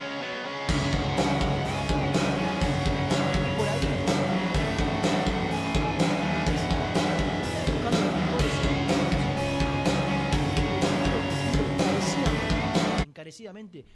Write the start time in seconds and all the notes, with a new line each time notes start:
Already playing: C#3 G#3 C#4 C#5
0.20 B2 F#3 B3
0.44 C#3 G#3 C#4
0.68 C#2 C#3 G#3 C#4 E5, kick, crash
0.92 C#2 F#5, kick
1.17 C#2, snare, open hi-hat
1.41 C#2, kick
1.65 C#2 G#5, open hi-hat
1.89 C#2, kick
2.13 C#2 G#5, snare, open hi-hat
2.37 E2 C#3 G#3 C#4
2.60 F#1 F#2 C#3 F#3 F#5, kick, open hi-hat
2.86 F#1, kick
3.09 F#1 C#5, snare, open hi-hat
3.34 F#1, kick
3.58 F#1, open hi-hat
3.82 F#1, kick
4.06 F#1, snare, open hi-hat
4.29 A#1 F#2 C#3 F#3
4.53 A1 A2 E3 A3 E5, kick, open hi-hat
4.78 A1 F#5, kick
5.02 A1, snare, open hi-hat
5.27 A1, kick
5.50 A1 G#5, open hi-hat
5.74 A1, kick
5.97 A1 G#5, snare, open hi-hat
6.22 D#2 A2 E3 A3
6.46 E1 E2 B2 E3 F#5, kick, open hi-hat
6.70 E1, kick
6.94 E1 E5, snare, open hi-hat
7.19 E1, kick
7.43 E1, open hi-hat
7.67 E1, kick
7.90 E1, snare, open hi-hat
8.15 D#2 E2 B2 E3
8.38 C#2 C#3 G#3 C#4 E5, kick, crash
8.63 C#2 F#5, kick
8.87 C#2, snare, open hi-hat
9.12 C#2, kick
9.36 C#2 G#5, open hi-hat
9.60 C#2, kick
9.84 C#2 G#5, snare, open hi-hat
10.08 C#2 G#3 C#4
10.12 C#3
10.32 F#1 F#2 C#3 F#3 F#5, kick, open hi-hat
10.56 F#1, kick
10.80 F#1 C#5, snare, open hi-hat
11.05 F#1, kick
11.29 F#1, open hi-hat
11.54 F#1, kick
11.78 F#1, snare, open hi-hat
12.01 G#1 F#2 C#3 F#3
12.25 A1 A2 E3 A3 E5, kick, open hi-hat
12.50 A1 F#5, kick
12.74 A1, snare, open hi-hat
12.98 A1, kick